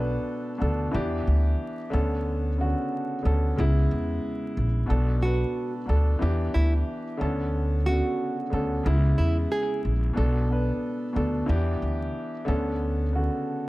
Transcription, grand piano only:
Already playing: B2 B3 D4 A4 B4
0.58 B2 B3 D4 A4
0.91 E3 B3 D4 G4
1.90 D3 B3 C#4 A4
2.57 C#3 B3 C#4 F#4
2.64 D3
3.23 D3 B3 C#4 A4
3.56 C#3 G#3 B3 E4
4.86 B2 B3 D4 A4
5.21 B2 B3 D4 B4
5.86 B2 B3 D4 A4
6.19 E3 B3 D4 G4
7.17 D3 B3 C#4 A4
7.84 C#3 B3 C#4 F#4
7.91 D3
8.50 D3 B3 C#4 A4
8.83 C#3 G#3 B3 E4
10.13 B2 B3 D4 A4
10.49 B2 B3 D4 B4
11.13 B2 B3 D4 A4
11.46 E3 B3 D4 G4
12.45 D3 B3 C#4 A4
13.12 C#3 B3 C#4 F#4
13.18 D3

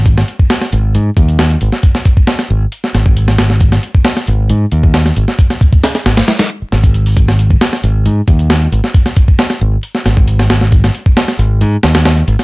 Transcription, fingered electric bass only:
Already playing: G#1
0.73 G#1
0.95 G#2
1.17 D#2
1.61 G#1
2.50 G#1
2.94 G#1
4.28 G#1
4.50 G#2
4.72 D#2
5.17 G#1
6.06 G#1
6.62 muted fingered electric bass stroke
6.73 G#1
7.83 G#1
8.06 G#2
8.28 D#2
8.72 G#1
9.61 G#1
10.06 G#1
11.39 G#1
11.61 G#2
11.83 D#2
12.28 G#1

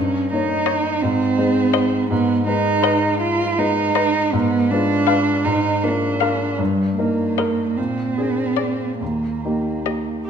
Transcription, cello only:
Already playing: C#4
0.33 D#4
1.02 C4
2.10 B3
2.47 D#4
3.21 F4
3.58 D#4
4.33 B3
4.71 D4
5.45 D#4
5.83 D4
6.58 G3
6.96 A#3
7.77 C4
9.00 A#3

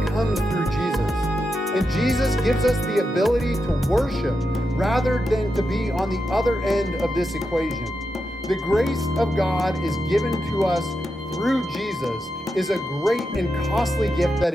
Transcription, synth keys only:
Already playing: G#3 C4 D#4 F#4 A#4
0.93 G#3 C4 D#4 F#4
0.98 A#4
1.80 G#3 C4 D#4 F#4 C5
2.23 G#3 C4 D#4 F#4
2.28 A#4
4.10 G#3 C4 C#4
4.14 F4 A#4
8.70 G3 C#4 D#4
8.75 F4 A#4
13.32 G#3 C#4 D#4
13.36 F4 C5

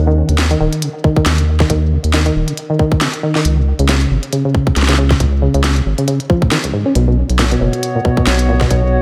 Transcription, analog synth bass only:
Already playing: D#2
0.29 D#2
0.60 D#1
1.26 D#2
1.70 D#2
2.04 D#2
2.36 D#1
3.45 C#2
3.79 C#2
4.11 G#1
4.76 C#2
5.20 C#2
5.54 C#2
5.86 G#1
6.95 B1
7.30 B1
7.61 F#1
8.27 B1
8.71 B1

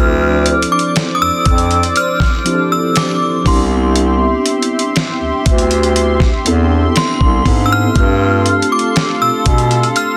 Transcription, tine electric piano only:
Already playing: F3 C4 D4 E4 A4 C5
2.45 F3 C4 D4 E4 G4
2.54 A4
3.45 B3 C4 D4 E4 G4
6.45 B3 C4 D4 E4 A4
7.45 B3 C4 D4 E4 A4
7.95 A3 C4 D4 F4 G4

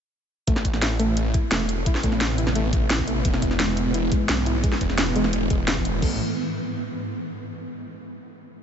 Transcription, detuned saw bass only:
0.48 A1
0.82 A1
1.52 E1
2.04 A1
2.56 A1
2.90 A1
3.25 E1
3.60 E1
4.29 B1
4.81 E1
5.33 E1
5.85 E1
6.02 A1

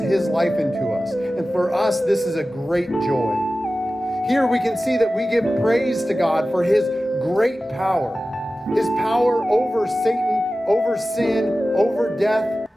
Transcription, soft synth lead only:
0.03 C5
0.39 D5
0.75 E5
1.11 B4
1.47 C5
2.01 B4
2.92 A5
3.64 F#5
3.99 F#5
4.71 E5
5.44 D5
5.80 C5
6.16 D5
6.35 C5
8.70 A5
9.42 F#5
9.79 F#5
10.15 F#5
10.51 E5
11.24 D5
11.60 C5
11.96 D5
12.32 E5

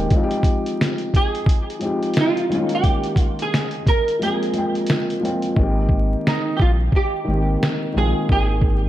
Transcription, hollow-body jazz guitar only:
1.16 G#4
2.20 F4
2.63 D#4
2.75 G4
3.22 F4
3.42 G#4
3.88 A#4
4.23 G#4
4.67 G4
6.28 D#4
6.57 G4
6.61 F4
6.96 G4
7.98 G#4
8.32 G#4
8.77 G4

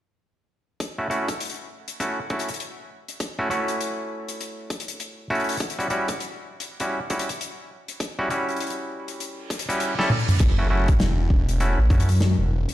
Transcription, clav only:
0.98 A3 C#4 E4 F#4
1.10 A3 C#4 E4 F#4
2.00 A3 C#4 E4 F#4
2.30 A3 C#4 E4 F#4
3.39 A3 C#4 E4 F#4
3.50 A3 C#4 E4 F#4
5.30 A3 C#4 E4 F#4
5.79 G3 C#4 E4 F#4
5.90 G3 C#4 E4 F#4
6.80 G3 C#4 E4 F#4
7.10 G3 C#4 E4 F#4
8.19 G3 C#4 E4 F#4
8.30 G3 C#4 E4 F#4
9.69 G3 C#4 E4 F#4
9.99 G3 C#4 E4 A4
10.59 A3 C#4 E4 F#4
10.70 A3 C#4 E4 F#4
11.60 A3 C#4 E4 F#4
11.90 A3 C#4 E4 F#4

